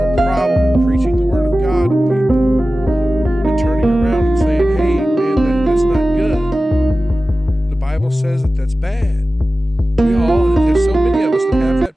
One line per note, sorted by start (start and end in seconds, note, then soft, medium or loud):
0.00 0.16 F1 loud
0.00 0.74 F3 medium
0.00 0.74 C4 medium
0.00 0.74 G#4 medium
0.00 0.15 D#5 medium
0.18 0.36 F1 loud
0.18 0.34 F5 medium
0.37 0.73 D#5 medium
0.56 0.74 C2 loud
0.75 0.94 G#1 loud
0.75 3.80 C3 medium
0.75 3.80 G#3 medium
0.75 1.03 C4 loud
0.75 3.80 G4 medium
0.94 1.13 G#1 loud
1.04 1.31 F4 medium
1.14 1.32 G#1 loud
1.33 1.83 G#1 loud
1.33 1.49 D#4 medium
1.52 1.68 G4 medium
1.72 1.88 F4 medium
1.81 2.27 C3 medium
1.90 2.06 D#4 medium
2.10 2.26 G4 medium
2.29 2.69 G#1 loud
2.29 2.57 C4 loud
2.58 2.85 F4 medium
2.67 2.79 G1 medium
2.78 2.86 G#1 medium
2.87 3.18 G#1 loud
2.87 3.23 D#4 medium
3.16 3.25 A#1 loud
3.25 3.62 G#1 loud
3.25 3.41 F4 medium
3.44 3.81 D#4 medium
3.64 3.82 G#1 loud
3.83 4.01 D#1 loud
3.83 5.35 G3 medium
3.83 4.11 A#3 loud
3.83 5.35 D4 medium
3.83 5.35 D#4 medium
4.02 4.21 G1 loud
4.13 4.39 F4 medium
4.21 4.40 A#1 loud
4.41 4.96 A#1 loud
4.41 4.57 D#4 medium
4.60 4.76 G4 medium
4.79 4.95 F4 medium
4.98 5.14 D#4 medium
5.17 5.34 G4 medium
5.36 5.92 F1 loud
5.36 6.89 C3 medium
5.36 6.89 G#3 medium
5.36 5.64 C4 loud
5.36 6.89 F4 medium
5.66 5.93 F4 medium
5.94 6.31 F1 loud
5.94 6.31 D#4 medium
6.33 6.51 F1 loud
6.33 6.49 F4 medium
6.52 6.88 D#4 medium
6.71 6.90 C2 loud
6.90 7.09 G#1 loud
7.10 7.28 G#1 loud
7.29 7.47 G#1 loud
7.48 7.98 G#1 loud
7.97 8.42 C3 medium
8.44 8.84 G#1 loud
8.83 8.95 G1 loud
8.93 9.02 G#1 loud
9.02 9.33 G#1 loud
9.32 9.40 A#1 loud
9.41 9.78 G#1 loud
9.79 9.97 G#1 loud
9.98 10.17 D#1 loud
9.98 10.26 A#3 loud
10.18 10.36 G1 loud
10.28 10.54 F4 medium
10.37 10.55 A#1 loud
10.56 11.11 A#1 loud
10.56 10.72 D#4 medium
10.75 10.91 G4 medium
10.94 11.10 F4 medium
11.14 11.30 D#4 medium
11.32 11.49 G4 medium
11.52 11.86 F1 loud
11.52 11.80 C4 loud
11.81 11.86 F4 medium